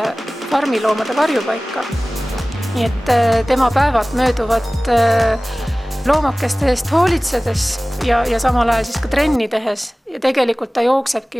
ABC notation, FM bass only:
X:1
M:4/4
L:1/16
Q:"Swing 16ths" 1/4=128
K:Gm
V:1 name="FM bass" clef=bass
z16 | G,,,3 G,,,2 G,,3 G,,,2 G,,3 G,,,2 G,,- | G,, G,,,3 G,,,2 G,,,2 G,,,2 G,,3 G,,,2 G,,, | G,,,3 G,,,2 G,,3 G,,,2 G,,3 G,,,2 G,,- |
G,, G,,,3 G,,,2 G,,,2 G,,,3 z2 B,,,3 |]